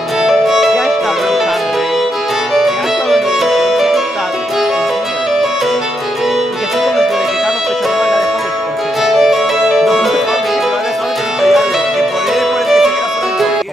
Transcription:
Already playing: B2 E3
0.08 A2 D3 A3 E4 A4
0.29 D5
0.45 A2 D3 A3 E4 C#5
0.63 A2 D3 A3 E4 E5
0.84 D5
1.01 D3 A3 E4 C#5
1.18 G#2 E3 B3 E4 B4
1.39 A4
1.55 G#2 E3 B3 G#4
1.60 E4
1.73 G#2 E3 B3 E4 B4
2.12 E3 B3 E4 G#4
2.28 B2 D3 B3 F#4 A4
2.50 D5
2.65 B2 D3 B3 F#4 C#5
2.83 B2 D3 B3 F#4 E5
3.06 D5
3.22 D3 B3 F#4 C#5
3.39 G#2 E3 B3 E4 B4
3.76 G#2 E3 B3 E4 D5
3.94 G#2 E3 B3 E4 C#5
4.32 E3 B3 E4 F#4
4.49 G#2 E3 B3 E4 G#4
4.70 C#5
4.87 G#2 E3 B3 E4 B4
5.05 G#2 E3 B3 E4 E5
5.27 D5
5.43 E3 B3 E4 C#5
5.60 B2 D3 B3 F#4 B4
5.81 A4
5.97 B2 D3 B3 F#4 G#4
6.15 B2 D3 B3 F#4 B4
6.52 D3 B3 F#4 A4
6.70 G#2 E3 B3 E4 B4
6.94 D5
7.09 G#2 E3 B3 E4 C#5
7.25 G#2 E3 B3 E4 E5
7.65 E3 B3 E4 B4
7.83 A2 E3 C#4 E4 C#5
8.20 A2 E3 C#4
8.24 E4
8.39 A2 E3 C#4 E4
8.77 E3 C#4 E4 G#4
8.94 A2 D3 A3 E4 A4
9.15 D5
9.32 A2 D3 A3 E4 C#5
9.49 A2 D3 A3 E4 E5
9.70 D5
9.87 D3 A3 E4 C#5
10.04 G#2 E3 B3 E4 B4
10.26 A4
10.43 G#2 E3 B3 E4 G#4
10.60 G#2 E3 B3 E4 B4
10.82 A4
10.98 E3 B3 E4 G#4
11.16 B2 D3 B3 F#4 A4
11.38 D5
11.54 B2 D3 B3 F#4 C#5
11.70 B2 D3 B3 F#4 E5
11.94 D5
12.08 D3 B3 F#4 C#5
12.27 G#2 E3 B3 E4 B4
12.65 G#2 E3 B3 E4 D5
12.83 G#2 E3 B3 E4 C#5
13.21 E3 B3 E4 F#4
13.38 G#2 E3 B3 E4 G#4

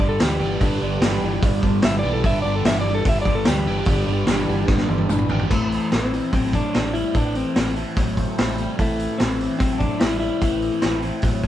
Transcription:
Already playing: G1 G2 D3 G3 B3 D4 G4 D5
0.00 G2 D3 G3 D4 G4 B4
0.09 A4
0.19 D2 G2 E3 G3 D4 G4 B4, snare, open hi-hat, tambourine
0.41 G1 G2 D3 E3 G3 B3 D4 G4
0.50 D4 G4 B4
0.60 G1 G2 D3 G3 B3 D4 G4 B4, kick, open hi-hat
0.81 G1 G2 D3 G3 D4 G4 B4
1.01 G1 G2 E3 G3 D4 G4 B4, snare, open hi-hat, tambourine
1.22 G1 G2 E3 G3 D4 G4 B4
1.34 D4 G4 B4
1.42 G1 G2 D3 G3 D4 G4, kick, open hi-hat
1.47 B4
1.54 D4 G4 B4
1.63 G1 G2 D3 G3 D4, kick
1.68 G4 B4
1.82 G1 G2 E3 G3 E5, snare, open hi-hat, tambourine
1.86 G2 D4 G4 B4
1.99 D5
2.03 B1 G2 D3 E3 G3 B3 D4 G4
2.13 A4 B4
2.18 D4 G4
2.23 G1 G2 D3 G3 B3 D4 G4 D5 E5, kick, open hi-hat
2.28 B4
2.42 G1 G2 G3 D4 D5
2.46 D3 G4 B4
2.55 A4
2.65 G1 G2 E3 G3 D4 G4 B4 E5, snare, open hi-hat, tambourine
2.81 D5
2.87 G2 E3 G3 D4 G4 B4
2.95 A4 B4
2.99 D4 G4
3.05 G1 G2 D3 G3, kick, open hi-hat
3.09 D4 G4 B4 E5
3.18 D4 G4 B4 D5
3.25 G2 D3 G3 D4, kick
3.30 G4 B4
3.35 A4
3.45 D2 G2 E3 G3, snare, open hi-hat, tambourine
3.49 D4 G4 B4
3.67 G1 G2 D3 E3 G3 B3 D4 G4
3.78 D4 G4 B4
3.85 G1 G2 D3 G3 B3, kick, open hi-hat
3.89 D4 G4 B4
4.08 G1 G2 D3 G3 D4
4.12 G4 B4
4.27 G1 G2 E3 G3 D4 G4 B4, snare, open hi-hat, tambourine
4.48 G1 G2 E3 G3 D4
4.53 G4 B4
4.60 D4 G4 B4
4.68 G1 G2 D3 G3, kick, snare
4.73 D4 G4 B4
4.77 snare
4.82 D4 G4 B4
4.88 G1 G2 D3 G3 D4, high tom
4.93 G4 B4
4.98 high tom
5.09 G1 G2 E3 G3 D4 G4 B4, mid tom, tambourine
5.19 mid tom
5.29 G#1 G2 D3 E3 G3 B3 D4 G4, floor tom
5.39 G4 B4, floor tom
5.44 D4
5.50 A1 A2 E3 A3 C4 E4 C5, kick, crash
5.54 C4 E4 A4
5.72 open hi-hat
5.83 A3 C4 E4 A4
5.92 A1 A2 E3 A3 C4 E4 A4, snare, open hi-hat
6.13 A2 E3 A3 C4 E4 A4, open hi-hat
6.33 A1 A2 F#3 C4, kick, open hi-hat
6.45 C4 E4 A4
6.49 A3
6.53 D4, kick, open hi-hat
6.64 A3 C4 E4 A4
6.73 A1 A2 E3 G3 A3 C4 E4, snare, open hi-hat
6.77 A4
6.93 A2 G3 A3 C4 E4 A4, open hi-hat
7.03 A3 C4 E4 A4
7.15 A1 A2 E3 A3 C4 D4 E4 A4, kick, open hi-hat
7.35 C4, open hi-hat
7.43 A3 C4 E4 A4
7.54 A1 A2 E3 A3 C4 E4 A4, snare, open hi-hat
7.75 A2 E3 A3 C4 E4, open hi-hat
7.79 A4
7.96 A1 A2 F#3 A3 C4 E4 A4, kick, open hi-hat
8.07 A3 C4 E4 A4
8.17 kick, open hi-hat
8.28 A3 C4 E4 A4
8.38 A1 A2 E3 G3 A3 C4 A4, snare, open hi-hat
8.42 E4
8.58 A2 G3 A3 C4 E4, open hi-hat
8.63 A4
8.70 A3 C4 E4 A4
8.78 A1 A2 E3 A3 C4 E4 C5, kick, open hi-hat
8.82 A4
8.99 open hi-hat
9.12 A3 C4 E4 A4
9.19 A1 A2 E3 A3 C4 A4, snare, open hi-hat
9.24 E4
9.40 A2 E3 A3 C4 E4, open hi-hat
9.45 A4
9.59 A1 A2 F#3 C4, kick, open hi-hat
9.71 A3 C4 E4 A4
9.79 D4, kick, open hi-hat
9.90 A3 C4 E4 A4
10.00 A1 A2 E3 G3 A3 C4 E4 A4, snare, open hi-hat
10.20 A2 G3 A3 C4 E4, open hi-hat
10.24 A4
10.30 A3 C4 E4 A4
10.40 A1 A2 E3 A3 C4 E4 A4, kick, open hi-hat
10.62 open hi-hat
10.71 A3 C4 E4 A4
10.80 A1 A2 E3 A3 C4 E4 A4, snare, open hi-hat
11.02 A2 E3 A3 C4 E4 A4, open hi-hat
11.22 A1 A2 F#3 A3 C4 E4 A4, kick, open hi-hat
11.32 A3 C4 E4 A4
11.43 kick, open hi-hat

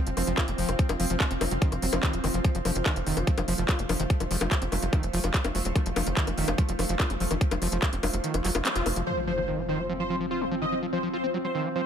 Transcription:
Already playing: F3 C4 F4 C5 F5
0.07 F1 F3, closed hi-hat
0.17 F1 F3, open hi-hat, high bongo
0.27 F1 F3, closed hi-hat
0.38 F4, kick, clap, closed hi-hat, high bongo
0.48 F1 F3, closed hi-hat
0.58 F1 F3, open hi-hat
0.69 F1 F#3, closed hi-hat, high bongo
0.79 F3, kick, closed hi-hat
0.89 F1 F3, closed hi-hat, high bongo
1.00 F1 F3, open hi-hat
1.10 F1 F3, closed hi-hat
1.20 F4, kick, clap, closed hi-hat, high bongo
1.31 F1 C4, closed hi-hat
1.41 F1 F#3, open hi-hat, high bongo
1.51 F1 F#3, closed hi-hat
1.62 D#3, kick, closed hi-hat
1.72 F1 F3, closed hi-hat, high bongo
1.82 F1 F#3, open hi-hat
1.93 F1 F3, closed hi-hat, high bongo
2.03 D#3, kick, clap, closed hi-hat
2.13 D#1 F#3, closed hi-hat
2.24 F1 D#3, open hi-hat, high bongo
2.34 F1 F3, closed hi-hat
2.44 F3 A3, kick, closed hi-hat
2.55 F1 F3, closed hi-hat
2.65 F1 F3, open hi-hat, high bongo
2.75 F1 D#3, closed hi-hat
2.86 D#3, kick, clap, closed hi-hat, high bongo
2.96 F1 F3, closed hi-hat
3.07 F1 D#3, open hi-hat
3.17 F1 F#3, closed hi-hat, high bongo
3.27 F3, kick, closed hi-hat
3.38 F1 F3, closed hi-hat, high bongo
3.48 F1 F3, open hi-hat
3.58 F1 F3, closed hi-hat
3.69 F4, kick, clap, closed hi-hat, high bongo
3.79 F1 F3, closed hi-hat
3.89 F1 F3, open hi-hat, high bongo
4.00 F1 D#3, closed hi-hat
4.10 F3, kick, closed hi-hat
4.20 F1 F3, closed hi-hat, high bongo
4.31 F1 F3, open hi-hat
4.41 F1 F3, closed hi-hat, high bongo
4.51 F4, kick, clap, closed hi-hat
4.62 F1 C4, closed hi-hat
4.72 F1 F#3, open hi-hat, high bongo
4.82 F1 F#3, closed hi-hat
4.93 D#3, kick, closed hi-hat, high bongo
5.03 F1 F3, closed hi-hat
5.13 F1 F3, open hi-hat
5.24 F1 F3, closed hi-hat, high bongo
5.34 F4, kick, clap, closed hi-hat
5.44 F1 C4, closed hi-hat, high bongo
5.55 F1 F#3, open hi-hat
5.65 D#1 F#3, closed hi-hat
5.75 F3, kick, closed hi-hat, high bongo
5.86 F1 F3, closed hi-hat
5.96 F1 F3, open hi-hat, high bongo
6.07 F1 D#3, closed hi-hat
6.17 D#3, kick, clap, closed hi-hat
6.27 F1 F3, closed hi-hat, high bongo
6.38 F1 D#3, open hi-hat
6.48 F1 F#3, closed hi-hat, high bongo
6.58 F3, kick, closed hi-hat
6.69 F1 F3, closed hi-hat
6.79 F1 F3, open hi-hat, high bongo
6.89 F1 F3, closed hi-hat
7.00 F4, kick, clap, closed hi-hat, high bongo
7.10 F1 F3, closed hi-hat
7.20 F1 F3, open hi-hat
7.31 F1 D#3, closed hi-hat, high bongo
7.41 F3, kick, closed hi-hat
7.51 F1 F3, closed hi-hat, high bongo
7.62 F1 F3, open hi-hat
7.72 F1 F3, closed hi-hat
7.82 F4, kick, clap, closed hi-hat, high bongo
7.93 F1 C4, closed hi-hat
8.03 F1 F#3, open hi-hat, high bongo
8.13 F1 F#3, closed hi-hat
8.24 D#3, closed hi-hat
8.34 F1 F3, closed hi-hat, high bongo
8.44 F1 F#3, clap, open hi-hat
8.55 F1 F4, closed hi-hat, high bongo
8.65 C4, clap, closed hi-hat
8.76 F1 F4, closed hi-hat
8.86 F1 F#3, open hi-hat, high bongo
8.96 F1 F3, closed hi-hat
9.07 F3 C4 F4 C5, impact
9.17 F3
9.27 F3 C5
9.34 D#3 F5
9.48 D#3
9.58 F3
9.69 D#3 C5
9.79 F#3
9.89 F3
10.00 F3 C5
10.10 F3
10.20 F3
10.31 F4 C5
10.41 F3
10.51 F3
10.62 D#3 D#5
10.72 F3
10.82 F3
10.93 F3 C5
11.03 F3
11.13 F4 C5
11.24 C4
11.34 F#3
11.44 F#3 C5
11.55 D#3
11.65 F3
11.75 F3 C5

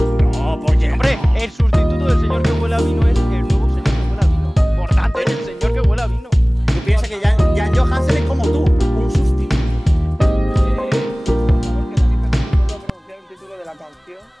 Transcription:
Already playing: G3 A#3 D4 F4
0.00 A#1 G4 A#4
0.19 kick
0.33 closed hi-hat
0.68 A#1, kick, closed hi-hat
1.03 snare, closed hi-hat
1.24 kick
1.39 closed hi-hat
1.60 kick
1.73 D#2 G3 A#3 D#4 F4 D#5, kick, closed hi-hat
2.09 kick, closed hi-hat
2.30 C5
2.44 A#4, snare, closed hi-hat
2.77 G3 A#3 D4 D#4 F4 A#4, closed hi-hat
3.02 kick
3.14 A#1 G3 A#3 D4 F4 G4, closed hi-hat
3.50 C2, kick, closed hi-hat
3.86 A#1, snare, closed hi-hat
4.22 D#2, kick, closed hi-hat
4.56 G#1 D#5, kick, closed hi-hat
4.91 G#1, kick, closed hi-hat
5.15 C5
5.25 A#4, snare, closed hi-hat
5.61 A#1 A#4, closed hi-hat
5.84 kick
5.98 closed hi-hat
6.32 A#1, kick, closed hi-hat
6.68 snare, closed hi-hat
6.88 kick
7.04 closed hi-hat
7.25 kick
7.38 D#2 G3 A#3 D#4 F4 D#5, kick, closed hi-hat
7.73 kick, closed hi-hat
7.97 C5
8.09 A#4, snare, closed hi-hat
8.42 G3 A#3 D4 D#4 F4, closed hi-hat
8.46 A#4
8.66 kick
8.78 A#1 G3 A#3 D4 F4 G4, closed hi-hat
9.15 C2, kick, closed hi-hat
9.51 A#1, snare, closed hi-hat
9.86 D#2, kick, closed hi-hat
10.19 G#1 G#3 A#3 C4 D#4 G4 D#5, kick, closed hi-hat
10.56 G#1, kick, closed hi-hat
10.78 C5
10.92 A#4, snare, closed hi-hat
11.26 A#1 G3 A#3 D4 F4 G4 A#4, closed hi-hat
11.49 kick
11.63 closed hi-hat
11.97 A#1, kick, closed hi-hat
12.33 snare, closed hi-hat
12.53 kick
12.69 closed hi-hat

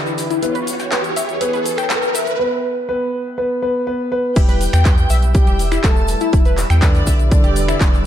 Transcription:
Already playing: D3 E3 D4 E4 G4 B4, riser
0.06 snare, shaker
0.18 snare, closed hi-hat, open hi-hat, shaker
0.30 E4, closed hi-hat, shaker
0.42 B3 E4 B4 C#5, closed hi-hat, shaker
0.55 B4, closed hi-hat, shaker
0.67 closed hi-hat, open hi-hat, shaker
0.79 G5, snare, closed hi-hat, shaker
0.91 B4, snare, clap, closed hi-hat, shaker
1.04 closed hi-hat, shaker
1.16 E5, closed hi-hat, open hi-hat, shaker
1.29 closed hi-hat, shaker
1.41 B3 E4 B4, closed hi-hat, shaker
1.53 B4, closed hi-hat, shaker
1.66 closed hi-hat, open hi-hat, shaker
1.78 G5, finger snap, snare, closed hi-hat, shaker
1.90 B4, snare, clap, closed hi-hat, shaker
2.02 shaker
2.15 E5, closed hi-hat, open hi-hat, shaker
2.27 closed hi-hat, shaker
2.39 B3 B4
2.89 B3 B4
3.38 B3 B4
3.62 B3 B4
3.87 B3 B4
4.12 B3 B4
4.36 E1 G3 E4 G4 B4 E5 G5 E6, kick, closed hi-hat, crash, shaker
4.49 B4, closed hi-hat, shaker
4.61 closed hi-hat, open hi-hat, shaker
4.73 E2 G5, finger snap, snare, closed hi-hat, shaker
4.85 B4, kick, snare, clap, closed hi-hat, shaker
4.98 closed hi-hat, shaker
5.09 B1 E5, closed hi-hat, open hi-hat, shaker
5.22 closed hi-hat, shaker
5.35 G3 G4 G5, kick, closed hi-hat, shaker
5.47 E1 G4, closed hi-hat, shaker
5.59 closed hi-hat, open hi-hat, shaker
5.72 E4, finger snap, snare, closed hi-hat, shaker
5.84 E1 A3 A4 A5, kick, snare, clap, closed hi-hat, shaker
5.96 shaker
6.08 closed hi-hat, open hi-hat, shaker
6.20 E4, closed hi-hat, shaker
6.32 E1 E4, kick, closed hi-hat, shaker
6.45 B4, closed hi-hat, shaker
6.57 clap, closed hi-hat, open hi-hat, shaker
6.70 E2 G5, finger snap, snare, closed hi-hat, shaker
6.81 D3 D4 B4 D5, kick, snare, clap, closed hi-hat, shaker
6.95 snare, closed hi-hat, shaker
7.07 B1 E5, kick, closed hi-hat, open hi-hat, shaker
7.19 closed hi-hat, shaker
7.31 D3 D4 D5, kick, closed hi-hat, shaker
7.44 E1 G4, closed hi-hat, shaker
7.56 closed hi-hat, open hi-hat, shaker
7.68 E4, finger snap, closed hi-hat, shaker
7.80 E1, kick, snare, clap, closed hi-hat, shaker
7.93 snare, shaker

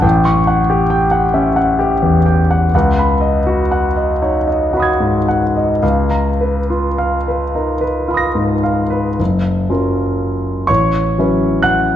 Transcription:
0.02 A1 G5
0.25 C#6
0.47 F#5
0.70 G4
0.90 G5
1.11 F#5
1.34 C#4 E5
1.56 F#5
1.79 G4
2.02 E2
2.26 G5
2.51 F#5
2.74 C#2 F#5
2.99 B5
3.21 D#5
3.47 F#4
3.72 F#5
3.96 D#5
4.22 D#4 C#5
4.47 D#5
4.73 F#4 F#5 B5
4.80 D#6 G#6
5.00 G#2
5.28 F#5
5.57 D#5
5.83 C#2 F5
6.10 A#5
6.41 B4
6.70 F4
6.98 F5
7.28 B4
7.55 D#4 A#4
7.81 B4
8.08 F4 F5 B5
8.14 D#6 A#6
8.35 G#2
8.63 F5
8.90 B4
9.19 F#1
9.69 F#3 C#4 F4 A#4
10.67 A1 C#5 C#6
11.18 F#3 C#4 E4 B4
11.62 F#5 F#6

